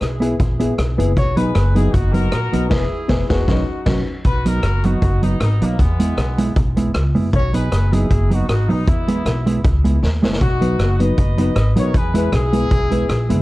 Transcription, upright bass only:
0.01 0.34 B1 medium
0.40 0.72 A#1 medium
0.78 0.96 B1 medium
0.99 1.14 F#1 medium
1.17 1.49 B1 loud
1.55 1.88 F#1 loud
1.94 2.27 F#1 loud
2.32 2.50 A#1 medium
2.53 2.68 B1 medium
2.71 2.85 E1 loud
3.09 3.23 E1 loud
3.30 3.42 E1 loud
3.48 3.62 B1 medium
3.86 4.00 B1 loud
4.25 4.58 B1 loud
4.63 4.96 F#1 medium
5.02 5.35 F#1 medium
5.40 5.58 G#1 loud
5.61 5.81 B1 medium
5.79 6.12 E2 loud
6.17 6.50 B1 loud
6.56 6.89 B1 loud
6.95 7.12 C#2 medium
7.15 7.31 F#1 medium
7.33 7.66 B1 loud
7.72 8.05 F#1 loud
8.10 8.43 F#1 loud
8.48 8.66 G#1 loud
8.69 8.84 B1 medium
8.87 9.20 E2 loud
9.26 9.58 B1 loud
9.65 9.97 C#2 medium
10.03 10.20 D#2 loud
10.23 10.38 F#1 medium
10.41 10.74 B1 loud
10.79 11.12 F#1 loud
11.18 11.51 F#1 medium
11.56 11.74 G#1 loud
11.76 11.91 B1 medium
11.94 12.27 E2 loud
12.32 12.65 B1 loud
12.71 13.04 B1 loud
13.09 13.27 A#1 medium
13.30 13.41 F#1 medium

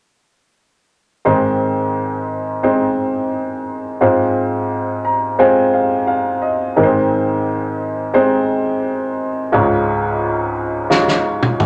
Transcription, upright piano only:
1.25 3.97 G#2 soft
1.25 3.97 D#3 soft
1.25 2.23 G#3 medium
1.25 2.23 C4 soft
1.25 2.23 D#4 medium
1.25 2.23 C5 medium
2.63 3.61 G#3 medium
2.63 3.61 C4 medium
2.63 3.61 D#4 medium
2.63 3.61 C5 medium
4.01 6.73 G#2 medium
4.01 4.99 G#3 medium
4.01 4.99 C4 soft
4.01 4.99 F4 medium
4.01 4.99 C5 medium
5.05 5.37 A#5 soft
5.39 6.37 G#3 medium
5.39 6.37 C4 medium
5.39 6.37 F4 medium
5.39 6.37 C5 medium
5.39 5.71 G#5 medium
5.73 6.06 F5 soft
6.07 6.40 F5 medium
6.42 6.74 D#5 medium
6.76 9.49 G#2 soft
6.76 9.49 D#3 medium
6.76 7.74 G#3 medium
6.76 7.75 C4 medium
6.76 7.75 D#4 medium
6.76 6.83 A#4 medium
6.83 7.78 C5 medium
8.14 9.12 G#3 medium
8.14 9.12 C4 medium
8.14 9.12 D#4 medium
8.14 9.12 C5 medium
9.52 11.66 C#2 medium
9.52 11.66 G#2 medium
9.52 10.50 G#3 medium
9.52 10.50 D#4 medium
9.52 10.51 F4 medium
9.52 10.51 C#5 medium
10.90 11.66 G#3 medium
10.90 11.66 D#4 medium
10.90 11.66 F4 medium
10.90 11.60 C#5 medium

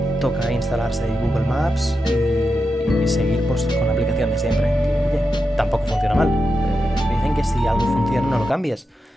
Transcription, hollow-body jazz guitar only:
0.00 2.86 F#3 soft
0.00 2.87 A#3 soft
0.00 2.87 E4 soft
0.00 2.87 G4 soft
2.87 6.11 E3 soft
2.87 6.14 A3 soft
2.87 6.15 D4 medium
6.13 7.75 E3 soft
6.13 7.79 A3 soft
6.17 7.80 D4 medium
6.17 7.81 G4 medium
7.76 8.50 G3 soft
7.82 8.50 A#3 soft
7.87 8.50 C#4 soft

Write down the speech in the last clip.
toca instalarse Google Maps y, seguir pues, con la aplicación de siempre, que oye, tampoco funciona mal. Eh, dicen que si algo funciona no lo cambies,